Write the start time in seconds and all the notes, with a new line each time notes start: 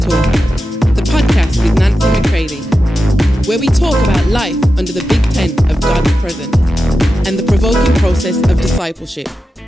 Already playing: A1 A3 C4 E4 C5
0.00 shaker
0.10 A3 E4 C5, open hi-hat, shaker
0.24 E1, finger snap, shaker
0.34 kick, snare, shaker
0.48 shaker
0.58 open hi-hat, shaker
0.72 shaker
0.82 A1, kick, shaker
0.95 shaker
1.06 open hi-hat, shaker
1.19 finger snap, shaker
1.29 C2, kick, snare, shaker
1.43 finger snap, shaker
1.53 A1, open hi-hat, shaker
1.67 shaker
1.77 A1 D4, kick, shaker
1.91 shaker
2.01 A3 E4 C5, open hi-hat, shaker
2.14 finger snap, shaker
2.25 kick, snare, shaker
2.38 shaker
2.48 open hi-hat, shaker
2.62 shaker
2.72 A1, kick, shaker
2.86 shaker
2.96 open hi-hat, shaker
3.10 shaker
3.20 C2, kick, snare, shaker
3.33 shaker
3.44 open hi-hat, shaker
3.57 shaker
3.67 A1, kick, shaker
3.81 shaker
3.91 A3 E4 C5, open hi-hat, shaker
4.05 E1, finger snap, shaker
4.15 kick, snare, shaker
4.29 shaker
4.39 open hi-hat, shaker
4.53 shaker
4.63 kick, shaker
4.76 shaker
4.86 open hi-hat, shaker
5.00 finger snap, shaker
5.10 A1, kick, snare, shaker
5.24 finger snap, shaker
5.34 C2, open hi-hat, shaker
5.48 shaker
5.58 E1 G#3 B3 E4 B4, kick, shaker
5.72 shaker
5.82 G#3 E4 B4, open hi-hat, shaker
5.95 finger snap, shaker
6.06 kick, snare, shaker
6.19 shaker
6.29 open hi-hat, shaker
6.43 shaker
6.53 E1, kick, shaker
6.67 shaker
6.77 open hi-hat, shaker
6.91 shaker
7.01 G#1, kick, snare, shaker
7.14 shaker
7.25 open hi-hat, shaker
7.38 shaker
7.48 E1, kick, shaker
7.62 shaker
7.72 G#3 E4 B4, open hi-hat, shaker
7.86 D2, finger snap, shaker
7.96 kick, snare, shaker
8.10 shaker
8.20 open hi-hat, shaker
8.33 shaker
8.44 E1, kick, shaker
8.57 shaker
8.67 open hi-hat, shaker